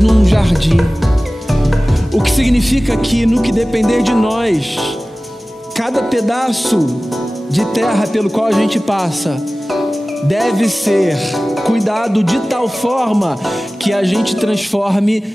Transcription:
Already playing: B3 F#4 C#5
0.01 closed hi-hat, cabasa
0.08 B1 B3 E4 F#4 A4 C#5, open hi-hat, cabasa
0.24 closed hi-hat, cabasa
0.32 D1 D4 E4 F#4 A4 C#5, kick, cabasa
0.48 cabasa
0.52 A4, cross-stick, open hi-hat, cabasa
0.70 C#5, kick, closed hi-hat, cabasa
0.78 cross-stick, cabasa
0.95 cabasa
1.02 A1 D4 E4 F#4 A4 C#5, kick, cross-stick, open hi-hat, cabasa
1.18 E5, open hi-hat, cabasa
1.25 B4, cabasa
1.41 closed hi-hat, cabasa
1.48 D1 D4 E4 F#4 A4 D5, cross-stick, open hi-hat, cabasa
1.65 D1, closed hi-hat, cabasa
1.72 cross-stick, cabasa
1.88 F#1 D4 E4 F#4 A4 B4, kick, closed hi-hat, cabasa
1.96 open hi-hat, cabasa
2.12 closed hi-hat, cabasa
2.19 D4 E4 F#4 G4 B4, impact, cabasa
2.44 cabasa
2.58 cabasa
2.66 cabasa
2.72 B4
2.90 D4 E4 F#4 G4 B4, cabasa
3.06 F#5, cabasa
3.12 cabasa
3.28 cabasa
3.36 D4 E4 F#4 G4 B4, cabasa
3.52 cabasa
3.60 cabasa
3.75 cabasa
3.83 D4 E4 F#4 G4 B4, cabasa
4.00 cabasa
4.06 C#4 E4 G4 A4 B4, cabasa
4.30 cabasa
4.46 cabasa
4.54 cabasa
4.59 E5
4.74 C#4 E4 G4 A4 B4 B5, cabasa
4.93 cabasa
5.00 cabasa
5.16 cabasa
5.24 cabasa
5.40 cabasa
5.47 cabasa
5.63 cabasa
5.71 B3, cabasa
5.86 cabasa
5.94 C#4 E4 F#4 A4 B4, cabasa
6.11 F#4
6.18 cabasa
6.34 cabasa
6.41 cabasa
6.65 C#4 E4 F#4 A4 B4 C#5, cabasa
6.80 cabasa
6.88 cabasa
7.03 cabasa
7.12 C#4 E4 F#4 A4 B4, cabasa
7.27 cabasa
7.35 cabasa
7.51 cabasa
7.58 C#4 E4 F#4 A4 B4, cabasa
7.74 cabasa
7.82 D4 E4 F#4 A4 C#5, cabasa
8.05 cabasa
8.11 A4
8.20 cabasa
8.29 cabasa
8.52 D4 E4 F#4 A4 C#5, cabasa
8.68 E5, cabasa
8.76 cabasa
8.91 cabasa
8.99 cabasa
9.14 cabasa
9.22 cabasa
9.38 cabasa
9.47 cabasa
9.62 cabasa
9.69 D4 E4 F#4 G4 B4 D5, cabasa
9.93 cabasa
10.08 D5, cabasa
10.16 cabasa
10.40 D4 E4 F#4 G4 B4, cabasa
10.48 B4
10.55 F#5, cabasa
10.63 C#5, cabasa
10.78 cabasa
10.86 D4 E4 F#4 G4 B4 D5, cabasa
11.02 cabasa
11.10 cabasa
11.26 cabasa
11.33 D4 E4 F#4 G4 B4, cabasa
11.49 cabasa
11.56 C#4 E4 G4 A4 B4 C#5, cabasa
11.80 E5, cabasa
11.96 C#5, cabasa
12.04 cabasa
12.14 B5
12.27 C#4 E4 G4 A4 B4, cabasa
12.43 cabasa
12.50 B4, cabasa
12.66 cabasa
12.74 C#5, cabasa
12.90 cabasa
12.97 cabasa
13.14 cabasa
13.21 B3, cabasa
13.36 F#4, cabasa
13.44 C#4 E4 F#4 A4 B4 E5, cabasa
13.55 C#5
13.67 cabasa
13.83 E5, cabasa
13.92 cabasa
14.14 C#4 E4 F#4 A4 B4, cabasa
14.30 cabasa
14.38 D5, cabasa
14.54 cabasa

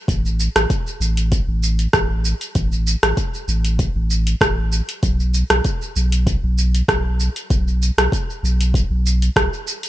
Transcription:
0.08 A1, kick, closed hi-hat, shaker
0.26 shaker
0.40 shaker
0.56 A1, cross-stick, closed hi-hat, shaker
0.70 kick, closed hi-hat, shaker
0.87 shaker
1.00 A1, shaker
1.17 closed hi-hat, shaker
1.32 kick, closed hi-hat, shaker
1.48 A1
1.63 shaker
1.79 closed hi-hat, shaker
1.93 A1, kick, cross-stick, closed hi-hat, shaker
2.25 shaker
2.41 closed hi-hat, shaker
2.55 A1, kick, closed hi-hat, shaker
2.72 shaker
2.87 shaker
3.03 A1, cross-stick, closed hi-hat, shaker
3.17 kick, closed hi-hat, shaker
3.34 shaker
3.48 A1, shaker
3.65 closed hi-hat, shaker
3.79 kick, closed hi-hat, shaker
3.95 A1
4.10 shaker
4.27 closed hi-hat, shaker
4.41 A1, kick, cross-stick, closed hi-hat, shaker
4.72 shaker
4.89 closed hi-hat, shaker
5.03 B1, kick, closed hi-hat, shaker
5.20 shaker
5.34 shaker
5.50 B1, cross-stick, closed hi-hat, shaker
5.64 kick, closed hi-hat, shaker
5.82 shaker
5.96 B1, shaker
6.12 closed hi-hat, shaker
6.27 kick, closed hi-hat, shaker
6.43 B1
6.58 shaker
6.75 closed hi-hat, shaker
6.88 B1, kick, cross-stick, closed hi-hat, shaker
7.20 shaker
7.36 closed hi-hat, shaker
7.50 B1, kick, closed hi-hat, shaker
7.68 shaker
7.82 shaker
7.98 B1, cross-stick, closed hi-hat, shaker
8.12 kick, closed hi-hat, shaker
8.30 shaker
8.43 B1, shaker
8.61 closed hi-hat, shaker
8.74 kick, closed hi-hat, shaker
8.90 B1
9.06 shaker
9.22 closed hi-hat, shaker
9.36 B1, kick, cross-stick, closed hi-hat, shaker
9.53 shaker
9.67 shaker
9.83 closed hi-hat, shaker

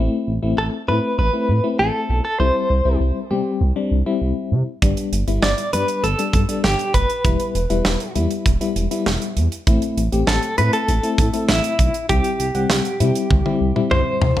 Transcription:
Already playing: A3 C4 E4
0.28 A1
0.43 A1 A3 C4 E4
0.58 A1 A4
0.88 A2 A3 C4 E4 B4
1.18 A1 B4
1.33 A3 C4 E4
1.49 A2
1.64 A3 C4 E4
1.79 A1 A4
2.09 B1
2.25 A4
2.40 C2 G3 C4 E4 C5
2.70 C2
2.85 C2 G3 C4 E4
3.00 C2
3.31 C3 G3 C4 G4
3.61 C2
3.76 G3 C4 D4
3.91 C2
4.06 G3 C4 E4
4.21 C2
4.52 C3
4.82 G1 G3 B3 D4, kick, closed hi-hat
4.97 closed hi-hat
5.12 G1, closed hi-hat
5.28 G1 G3 B3 E4, closed hi-hat
5.42 G1 D5, snare
5.58 closed hi-hat
5.73 G2 G3 B3 D4 B4, closed hi-hat
5.88 closed hi-hat
6.03 G1 A4, closed hi-hat
6.19 G3 B3 D4, closed hi-hat
6.33 G2, kick, closed hi-hat
6.49 G3 B3 D4, closed hi-hat
6.64 G1 G4, snare
6.79 closed hi-hat
6.94 F#1 B4, kick, closed hi-hat
7.10 closed hi-hat
7.25 E1 G3 B3 E4, kick, closed hi-hat
7.40 closed hi-hat
7.55 E1, closed hi-hat
7.70 E1 G3 B3 E4, closed hi-hat
7.85 E1, snare
8.00 closed hi-hat
8.15 E2 G3 B3 E4, closed hi-hat
8.31 closed hi-hat
8.46 E1, kick, closed hi-hat
8.61 G3 B3 E4, closed hi-hat
8.76 E1, closed hi-hat
8.91 G3 B3 E4, closed hi-hat
9.06 E1, snare
9.22 closed hi-hat
9.37 E2, closed hi-hat
9.52 closed hi-hat
9.67 A1 A3 C4 E4, kick, closed hi-hat
9.82 closed hi-hat
9.97 A1, closed hi-hat
10.12 A1 A3 C4 G4, closed hi-hat
10.27 A1 A4, snare
10.43 closed hi-hat
10.58 A2 A3 C4 E4 B4, closed hi-hat
10.73 A4, closed hi-hat
10.88 A1, closed hi-hat
11.03 A3 C4 E4, closed hi-hat
11.18 A2, kick, closed hi-hat
11.33 A3 C4 E4, closed hi-hat
11.49 A1 E4, snare
11.64 closed hi-hat
11.79 B1, kick, closed hi-hat
11.94 closed hi-hat
12.09 C2 G3 C4 E4 G4, kick, closed hi-hat
12.24 closed hi-hat
12.40 C2, closed hi-hat
12.55 C2 G3 C4 F#5, closed hi-hat
12.70 C2, snare
12.85 closed hi-hat
13.00 C3 G3 C4 E4, closed hi-hat
13.15 closed hi-hat
13.31 C2, kick, high tom
13.46 G3 C4 E4, high tom
13.61 C2
13.76 G3 C4 E4, mid tom
13.91 C2 C5, mid tom
14.21 C3, floor tom
14.37 floor tom

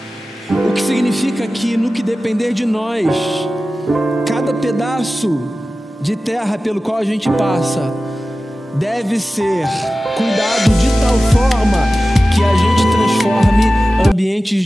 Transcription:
Already playing: A2 A3 C4 G4 B4, downlifter
0.49 G3 D4
0.53 F4 A4 B4
3.04 D#3 D#4 F4 F#4
3.08 C#5
3.87 D3 D4
3.91 E4 F4 C5
7.25 C3 C4 D4
7.31 E4 B4
8.98 reverse cymbal
9.40 A5
9.63 G5
9.82 E5
10.05 C5
10.27 D5
10.49 E5
10.65 A1 A2 C3 A3 C4 G4 B4, kick, closed hi-hat, crash, downlifter
10.90 closed hi-hat
11.09 closed hi-hat
11.32 A1 G5, kick, closed hi-hat
11.51 G5, finger snap, closed hi-hat
11.74 closed hi-hat
11.94 closed hi-hat
12.16 E2, finger snap, kick, closed hi-hat
12.36 B5, closed hi-hat
12.58 closed hi-hat
12.76 A2 A3 C4 G4 B4, closed hi-hat
13.20 A5, finger snap, closed hi-hat
13.43 A1, kick, closed hi-hat
13.62 closed hi-hat
14.03 G1 F3 G3 D4 F4 A4 B4 G5, closed hi-hat

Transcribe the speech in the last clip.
O que significa que, no que depender de nós, cada pedaço de terra pelo qual a gente passa deve ser cuidado de tal forma que a gente transforme ambientes